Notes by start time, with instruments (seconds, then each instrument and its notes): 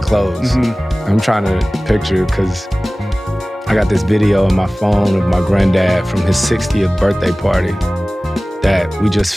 Already playing: tine electric piano C#4 F4 F#4 A#4
0.03 tine electric piano C#4 F4 F#4, flugelhorn C5
0.07 fingered electric bass D#2, clean electric guitar F#4 C#5 F5, tine electric piano C5, flugelhorn C#5, kick, closed hi-hat
0.22 muted clean electric guitar stroke
0.34 flugelhorn D#5, muted clean electric guitar stroke, closed hi-hat
0.49 fingered electric bass D#2, tine electric piano C#4 F4 F#4 A#4, clean electric guitar F#4 C#5 F5, kick, closed hi-hat
0.62 muted clean electric guitar stroke, snare
0.77 fingered electric bass D#2, tine electric piano C#4 F4 F#4 A#4, clean electric guitar F#4 C#5 F5
0.89 fingered electric bass D#3, clean electric guitar F#4 C#5 F5, kick, snare, open hi-hat
1.05 muted clean electric guitar stroke, closed hi-hat
1.17 tine electric piano C#4 F4 F#4 A#4, muted clean electric guitar stroke, closed hi-hat
1.32 muted clean electric guitar stroke, closed hi-hat
1.44 fingered electric bass D#2, tine electric piano C#4 F4 F#4 A#4, clean electric guitar F#4 C#5 F5, closed hi-hat
1.60 muted clean electric guitar stroke, kick, snare, closed hi-hat
1.73 fingered electric bass D#3, muted clean electric guitar stroke, snare
1.88 tine electric piano C#4 F4 F#4 G#4, muted clean electric guitar stroke, kick
2.00 fingered electric bass D#2, clean electric guitar F#4 C#5 F5, closed hi-hat
2.16 fingered electric bass F#1, clean electric guitar F#4 C#5 F5, closed hi-hat
2.29 fingered electric bass G#1, tine electric piano C#4 F4 F#4 A#4, clean electric guitar F#4 C#5 F5, kick, closed hi-hat
2.44 muted clean electric guitar stroke, closed hi-hat
2.56 muted clean electric guitar stroke, closed hi-hat
2.71 fingered electric bass G#1, tine electric piano C#4 F4 F#4 A#4, clean electric guitar F#4 C#5 F5, kick, closed hi-hat
2.84 flugelhorn C5, muted clean electric guitar stroke, snare
2.99 fingered electric bass G#2, tine electric piano C#4 F4 F#4 A#4, clean electric guitar F#4 C#5 F5, snare
3.06 flugelhorn C5
3.11 clean electric guitar F#4 C#5 F5, flugelhorn C#5, kick, open hi-hat
3.26 fingered electric bass G#1, muted clean electric guitar stroke, closed hi-hat
3.39 tine electric piano C#4 F4 F#4 A#4, muted clean electric guitar stroke, closed hi-hat
3.54 muted clean electric guitar stroke
3.66 fingered electric bass G#1, tine electric piano C#4 F4 F#4 A#4, clean electric guitar F#4 C#5 F5, closed hi-hat
3.82 muted clean electric guitar stroke, kick, snare, closed hi-hat
3.94 fingered electric bass G#2, flugelhorn A#4, muted clean electric guitar stroke, snare
4.09 tine electric piano C#4 F4 F#4 C5, muted clean electric guitar stroke, closed hi-hat
4.22 fingered electric bass G#1, clean electric guitar F#4 C#5 F5, flugelhorn C5, closed hi-hat
4.37 fingered electric bass G#1, muted clean electric guitar stroke, closed hi-hat
4.49 fingered electric bass A#1, clean electric guitar D4 G#4 C5, tine electric piano D4 F4 G#4 C5, kick, closed hi-hat
4.64 muted clean electric guitar stroke, closed hi-hat
4.77 muted clean electric guitar stroke, closed hi-hat
4.91 fingered electric bass A#1, tine electric piano D4 F4 G#4 C5, clean electric guitar D4 G#4 C5, kick, closed hi-hat
5.04 muted fingered electric bass stroke, snare
5.19 fingered electric bass A#2, tine electric piano D4 F4 G#4 D5, clean electric guitar D4 G#4 C5
5.31 clean electric guitar D4 G#4 C5, kick, snare, open hi-hat
5.46 fingered electric bass A#1, muted clean electric guitar stroke, closed hi-hat
5.58 fingered electric bass A#2, tine electric piano D4 F4 G#4 C5, muted clean electric guitar stroke, kick, snare
5.73 muted clean electric guitar stroke, snare
5.86 fingered electric bass A#2, clean electric guitar D4 G#4 C5, tine electric piano D4 F4 G#4 C5, snare
6.02 fingered electric bass A#1, muted clean electric guitar stroke
6.14 flugelhorn D5, muted clean electric guitar stroke, snare
6.29 fingered electric bass C2, tine electric piano D4 F4 G#4 C5, muted clean electric guitar stroke, snare
6.43 fingered electric bass D2, clean electric guitar D4 G#4 C5, snare
6.57 fingered electric bass F#1, muted clean electric guitar stroke, snare
6.65 flugelhorn D5
6.69 fingered electric bass F1, clean electric guitar D#4 G#4 C5, tine electric piano D#4 F4 G#4 C5, flugelhorn D#5, kick, crash
6.85 muted clean electric guitar stroke, closed hi-hat
6.97 tine electric piano D#4 F4 G#4 C5, muted clean electric guitar stroke, kick, closed hi-hat
7.12 fingered electric bass F1, clean electric guitar D#4 G#4 C5, closed hi-hat
7.25 clean electric guitar D#4 G#4 C5, snare
7.41 fingered electric bass F1, muted clean electric guitar stroke, snare, closed hi-hat
7.53 fingered electric bass F2, tine electric piano D#4 F4 G#4 C5, muted clean electric guitar stroke, kick, snare, closed hi-hat
7.68 clean electric guitar D#4 G#4 C5, closed hi-hat
7.81 fingered electric bass F2, clean electric guitar D#4 G#4 C5, tine electric piano D#4 F4 G#4 D#5, flugelhorn C5, kick, closed hi-hat
7.96 muted clean electric guitar stroke, closed hi-hat
8.08 muted clean electric guitar stroke, closed hi-hat
8.23 fingered electric bass D#2, tine electric piano D#4 F4 G#4 C5, clean electric guitar D#4 G#4 C5, snare, closed hi-hat
8.36 flugelhorn A#4, snare
8.51 muted clean electric guitar stroke, closed hi-hat
8.64 fingered electric bass D#2, tine electric piano C#4 F4 F#4 G4, clean electric guitar G#4 C#5 F#5, kick, closed hi-hat
8.72 tine electric piano G#4
8.78 muted clean electric guitar stroke, closed hi-hat
8.91 clean electric guitar G#4 C#5 F#5, flugelhorn G#4, closed hi-hat
9.06 muted clean electric guitar stroke, closed hi-hat
9.19 tine electric piano C#4, closed hi-hat